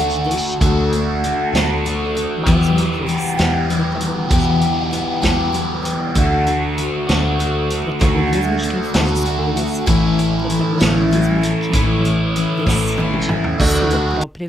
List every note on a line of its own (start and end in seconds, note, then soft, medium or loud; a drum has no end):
0.00 0.39 D2 medium
0.00 0.30 D3 medium
0.00 0.59 D3 medium
0.00 0.59 A3 medium
0.00 0.30 A3 medium
0.00 0.59 D4 medium
0.00 0.30 D4 medium
0.00 0.58 F#4 medium
0.00 0.29 F#4 medium
0.30 0.61 A3 soft
0.30 0.61 D4 medium
0.30 0.61 F#4 soft
0.30 closed hi-hat medium
0.61 1.32 D2 medium
0.61 0.92 D3 medium
0.61 0.92 A3 medium
0.61 0.93 D4 medium
0.61 0.93 F#4 medium
0.61 kick loud
0.61 closed hi-hat medium
0.93 1.24 A3 soft
0.93 1.24 D4 medium
0.93 1.24 F#4 medium
0.93 closed hi-hat medium
1.24 1.54 D3 medium
1.24 1.55 A3 medium
1.24 1.55 D4 medium
1.24 1.54 F#4 medium
1.24 closed hi-hat medium
1.53 2.25 D2 medium
1.53 1.84 D3 medium
1.53 1.84 A3 medium
1.53 1.85 D4 medium
1.53 1.85 F#4 medium
1.53 snare loud
1.53 closed hi-hat medium
1.85 2.16 D3 medium
1.85 2.16 A3 medium
1.85 2.15 D4 medium
1.85 2.14 F#4 medium
1.85 closed hi-hat medium
2.15 2.47 A3 soft
2.15 2.47 D4 soft
2.15 2.46 F#4 soft
2.15 closed hi-hat medium
2.46 2.77 E2 medium
2.46 3.18 E2 medium
2.46 2.77 B2 medium
2.46 2.77 E3 medium
2.46 2.77 G3 medium
2.46 2.76 B3 medium
2.46 2.75 G4 medium
2.46 kick loud
2.46 closed hi-hat medium
2.76 3.05 E3 medium
2.76 3.06 G3 medium
2.76 3.07 B3 medium
2.76 3.07 G4 medium
2.76 closed hi-hat medium
3.06 3.38 E3 medium
3.06 3.37 G3 medium
3.06 3.37 B3 medium
3.06 3.36 G4 medium
3.06 closed hi-hat medium
3.37 4.10 E2 medium
3.37 3.70 E2 medium
3.37 3.70 B2 medium
3.37 3.68 E3 medium
3.37 3.69 G3 medium
3.37 3.69 B3 medium
3.37 3.69 G4 medium
3.37 snare medium
3.37 closed hi-hat medium
3.70 4.00 E3 medium
3.70 4.01 G3 medium
3.70 4.00 B3 medium
3.70 3.99 G4 medium
3.70 closed hi-hat medium
4.00 4.31 E3 soft
4.00 4.32 G3 soft
4.00 4.31 B3 soft
4.00 4.31 G4 medium
4.00 closed hi-hat medium
4.31 5.02 E2 medium
4.31 4.62 E2 medium
4.31 4.63 B2 medium
4.31 4.62 E3 medium
4.31 4.62 G3 medium
4.31 4.61 B3 medium
4.31 4.60 G4 medium
4.31 kick loud
4.31 closed hi-hat medium
4.61 4.90 E3 soft
4.61 4.91 G3 medium
4.61 4.92 B3 medium
4.61 4.92 G4 medium
4.61 closed hi-hat medium
4.91 5.21 E3 medium
4.91 5.21 G3 medium
4.91 5.21 B3 medium
4.91 5.21 G4 medium
4.91 closed hi-hat medium
5.22 5.95 E2 medium
5.22 5.55 E2 medium
5.22 5.54 B2 medium
5.22 5.51 E3 medium
5.22 5.52 G3 medium
5.22 5.53 B3 medium
5.22 5.53 G4 medium
5.22 kick medium
5.22 snare loud
5.22 closed hi-hat medium
5.52 5.84 E3 medium
5.52 5.84 G3 medium
5.52 5.82 B3 medium
5.52 5.81 G4 medium
5.52 closed hi-hat medium
5.83 6.15 E3 soft
5.83 6.16 G3 soft
5.83 6.16 B3 soft
5.83 6.15 G4 medium
5.83 closed hi-hat medium
6.15 6.87 D2 medium
6.15 6.47 D3 medium
6.15 6.47 A3 medium
6.15 6.46 D4 medium
6.15 6.46 F#4 medium
6.15 kick loud
6.15 closed hi-hat medium
6.47 6.77 A3 soft
6.47 6.77 D4 medium
6.47 6.78 F#4 medium
6.47 closed hi-hat medium
6.77 7.09 D3 medium
6.77 7.08 A3 medium
6.77 7.08 D4 medium
6.77 7.07 F#4 medium
6.77 closed hi-hat medium
7.09 7.81 D2 medium
7.09 7.38 D3 medium
7.09 7.39 A3 medium
7.09 7.39 D4 medium
7.09 7.40 F#4 medium
7.09 snare medium
7.09 closed hi-hat medium
7.39 7.71 D3 medium
7.39 7.71 A3 medium
7.39 7.71 D4 medium
7.39 7.69 F#4 medium
7.39 closed hi-hat medium
7.70 8.00 A3 soft
7.70 8.01 D4 soft
7.70 8.02 F#4 medium
7.70 closed hi-hat medium
8.01 8.73 D2 medium
8.01 8.33 D3 medium
8.01 8.33 A3 medium
8.01 8.33 D4 medium
8.01 8.32 F#4 medium
8.01 kick loud
8.01 closed hi-hat medium
8.33 8.64 A3 soft
8.33 8.65 D4 medium
8.33 8.64 F#4 medium
8.33 closed hi-hat medium
8.63 8.94 D3 medium
8.63 8.94 A3 medium
8.63 8.93 D4 medium
8.63 8.93 F#4 medium
8.63 closed hi-hat medium
8.94 9.66 D2 medium
8.94 9.24 D3 medium
8.94 9.25 A3 medium
8.94 9.26 D4 medium
8.94 9.25 F#4 medium
8.94 snare loud
8.94 closed hi-hat medium
9.25 9.57 D3 medium
9.25 9.56 A3 medium
9.25 9.56 D4 medium
9.25 9.55 F#4 medium
9.25 closed hi-hat soft
9.56 9.86 A3 soft
9.56 9.87 D4 soft
9.56 9.87 F#4 medium
9.56 closed hi-hat medium
9.86 10.59 A1 medium
9.86 10.18 A2 medium
9.86 10.18 E3 medium
9.86 10.18 A3 medium
9.86 10.18 C#4 medium
9.86 10.17 E4 medium
9.86 kick loud
9.86 closed hi-hat medium
10.18 10.49 A3 medium
10.18 10.50 C#4 medium
10.18 10.49 E4 medium
10.18 closed hi-hat medium
10.50 10.80 E3 medium
10.50 10.79 A3 medium
10.50 10.79 C#4 medium
10.50 10.79 E4 medium
10.50 closed hi-hat medium
10.80 11.53 A1 medium
10.80 11.12 A2 medium
10.80 11.10 E3 medium
10.80 11.11 A3 medium
10.80 11.11 C#4 medium
10.80 11.11 E4 medium
10.80 snare loud
10.80 closed hi-hat medium
11.11 11.43 E3 medium
11.11 11.43 A3 medium
11.11 11.42 C#4 medium
11.11 11.40 E4 medium
11.11 closed hi-hat medium
11.42 11.73 A3 soft
11.42 11.74 C#4 soft
11.42 11.73 E4 medium
11.42 closed hi-hat medium
11.73 12.45 A1 medium
11.73 12.05 A2 medium
11.73 12.05 E3 medium
11.73 12.05 A3 medium
11.73 12.04 C#4 medium
11.73 12.03 E4 loud
11.73 kick loud
11.73 closed hi-hat medium
12.04 12.35 A3 soft
12.04 12.36 C#4 medium
12.04 12.36 E4 medium
12.04 closed hi-hat medium
12.36 12.66 E3 medium
12.36 12.66 A3 medium
12.36 12.66 C#4 medium
12.36 12.65 E4 medium
12.36 closed hi-hat medium
12.66 13.38 A1 medium
12.66 12.98 A2 medium
12.66 12.96 E3 medium
12.66 12.98 A3 medium
12.66 12.98 C#4 medium
12.66 12.98 E4 medium
12.66 kick medium
12.66 snare medium
12.97 13.29 E3 medium
12.97 13.29 A3 medium
12.97 13.30 C#4 medium
12.97 13.28 E4 medium
12.97 high tom medium
13.13 mid tom medium
13.29 13.60 A3 soft
13.29 13.61 C#4 soft
13.29 13.60 E4 medium
13.29 mid tom medium
13.44 floor tom medium
13.59 14.24 D2 loud
13.59 13.91 D3 medium
13.59 13.91 A3 medium
13.59 13.92 D4 loud
13.59 14.24 F#4 medium
13.59 13.91 F#4 medium
13.59 14.24 A4 medium
13.59 14.24 D5 medium
13.59 kick loud
13.59 crash medium
13.90 14.22 A3 soft
13.90 14.23 D4 medium
13.90 14.22 F#4 medium
13.90 closed hi-hat medium